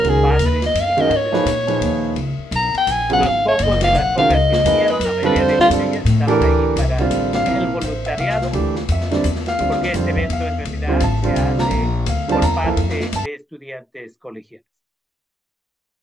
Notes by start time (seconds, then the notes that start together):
Already playing: A#4
0.04 C#2 D#3 G#3 C#4 F#4 A#4, ride
0.10 G#4
0.30 A#4
0.39 D#2, hi-hat pedal, ride
0.46 B4
0.62 D#5, snare, ride
0.75 F#2, hi-hat pedal, ride
0.80 F5
0.97 D#3 G#3 C#4 F#4 A#4 D#5, ride
1.10 G#2, ride
1.16 C#5
1.32 F3 A#3 D#4 G#4 B4, snare
1.46 A#2, hi-hat pedal, ride
1.67 A#2 F3 D#4 G#4 B4, ride
1.81 D#2, ride
2.16 C#2, ride
2.38 muted upright bass stroke
2.51 B1, hi-hat pedal, ride
2.56 A#5
2.74 G5, muted upright bass stroke, ride
2.87 A#1, hi-hat pedal, ride
2.91 G#5
3.10 C#3 F#3 B3 F4 G#4 F#5, ride
3.23 G#1 F5, ride
3.48 C#5
3.59 F#1, hi-hat pedal, ride
3.63 D#5
3.71 snare
3.81 F5, snare, ride
3.94 B1 F#5, hi-hat pedal
4.17 D#3 G#3 C#4 F#4 A#4 F5, ride
4.30 C#2, ride
4.34 D#5
4.53 snare
4.64 F2 F3 A#3 D#4 G#4 B4, hi-hat pedal, ride
4.88 B4, ride
5.00 F#2, hi-hat pedal, ride
5.05 A#4
5.23 D3 G3 C4 F4 A4 B4, ride
5.35 F2, ride
5.40 C5
5.47 snare
5.58 F4, muted upright bass stroke, snare
5.70 G2 D3 G3 C4 F4 A4, hi-hat pedal, ride
5.93 ride
6.05 A2, hi-hat pedal, ride
6.27 E3 D4 G4 A4 A#4, ride
6.40 D2, ride
6.76 C2 E5, hi-hat pedal, ride
6.98 D3 G3 C4 F4, ride
7.11 A1, hi-hat pedal, ride
7.33 F5, snare, ride
7.46 A#1 C3 F3 A#3 E4, ride
7.81 A1 C5, hi-hat pedal, ride
8.05 E5, ride
8.18 C2 F5, ride
8.30 snare
8.42 snare
8.53 D2 E3 A3 D4 G4, ride
8.76 snare
8.88 F2 E5, hi-hat pedal, ride
9.01 snare
9.11 D3 G3 C4 D4, snare, ride
9.24 E2, hi-hat pedal, ride
9.35 snare
9.46 F5, snare, ride
9.58 D2 D3 G3 C4 F4, ride
9.71 snare
9.83 snare
9.94 F2 D3 G3 C4 F4 C5, hi-hat pedal, ride
10.17 E5, kick
10.30 E2 F5, ride
10.65 D2, ride
10.87 D3 G3 C4 F4
11.00 A1 A5, hi-hat pedal, ride
11.23 D3 G3 C4 F4, ride
11.36 C2, hi-hat pedal, ride
11.58 A#5, snare
11.71 A#1, ride
12.06 D2 F5, hi-hat pedal, ride
12.28 D3 G3 C4 F4 A5, ride
12.42 E2 A#5, hi-hat pedal, ride
12.64 F3 A#3 E4 A4, kick
12.76 F2, ride
12.90 snare
13.01 snare
13.13 G2 A5, hi-hat pedal, ride